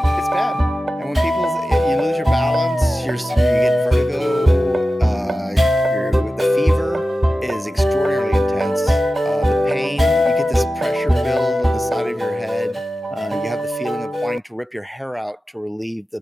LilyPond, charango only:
\new Staff \with { instrumentName = "Charango" } { \time 2/4 \key g \major \tempo 4 = 108 <g' b' d'' g'' b''>8 <b' d'' g'' b''>16 <b' d'' b''>16 <g' b' d'' g'' b''>8 <b' d'' g'' b''>16 <b' d'' b''>16 | <e' g' e'' g'' b''>8 <e' e'' g'' b''>16 <e' e'' b''>16 <e' g' e'' g'' b''>8 <e' e'' g'' b''>16 <e' e'' b''>16 | <e' g' e'' g'' b''>8 <e' e'' g'' b''>16 <e' e'' b''>16 <e' g' e'' g'' b''>8 <e' e'' g'' b''>16 <e' e'' b''>16 | <b' dis'' fis''>8 <b' dis'' fis''>16 <dis'' fis''>16 <b' dis'' fis''>8 <b' dis'' fis''>16 <dis'' fis''>16 |
<b' dis'' fis''>8 <b' dis'' fis''>16 <dis'' fis''>16 <b' dis'' fis''>8 <b' dis'' fis''>16 <dis'' fis''>16 | <e' g' c'' e'' c'''>8 <e' c'' e'' c'''>16 <e' e'' c'''>16 <e' g' c'' e'' c'''>8 <e' c'' e'' c'''>16 <e' e'' c'''>16 | <e' g' c'' e'' c'''>8 <e' c'' e'' c'''>16 <e' e'' c'''>16 <e' g' c'' e'' c'''>8 <e' c'' e'' c'''>16 <e' e'' c'''>16 | <g' b' d'' g'' b''>8 <b' d'' g'' b''>16 <b' d'' b''>16 <g' b' d'' g'' b''>8 <b' d'' g'' b''>16 <b' d'' b''>16 |
<g' b' d'' g'' b''>8 <b' d'' g'' b''>16 <b' d'' b''>16 <g' b' d'' g'' b''>8 <b' d'' g'' b''>16 <b' d'' b''>16 | <e' g' e'' g'' b''>8 <e' e'' g'' b''>16 <e' e'' b''>16 <e' g' e'' g'' b''>8 <e' e'' g'' b''>16 <e' e'' b''>16 | <e' g' e'' g'' b''>8 <e' e'' g'' b''>16 <e' e'' b''>16 <e' g' e'' g'' b''>8 <e' e'' g'' b''>16 <e' e'' b''>16 | <g' b' d'' g'' b''>8 <b' d'' g'' b''>16 <b' d'' b''>16 <g' b' d'' g'' b''>8 <b' d'' g'' b''>16 <b' d'' b''>16 |
<g' b' d'' g'' b''>8 <b' d'' g'' b''>16 <b' d'' b''>16 <g' b' d'' g'' b''>8 <b' d'' g'' b''>16 <b' d'' b''>16 | }